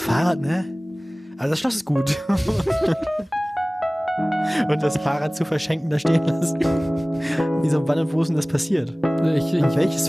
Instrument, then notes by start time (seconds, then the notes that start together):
reed electric piano
Already playing: G#4 B4
0.08 F#3 A#3 E4
1.96 C#5
2.70 E5
3.07 D#5
3.32 G#5
3.57 F#5
3.82 E5
4.08 F#5
4.18 E3 G#3 D#4
4.32 F#5
4.83 C#5
6.04 E3 C#4 G#4 E5
6.64 E3 C#4 G#4 E5
7.38 E3 C#4 G#4 B4
9.03 E3 C#4 G#4 E5
9.63 E3 C#4 G#4 E5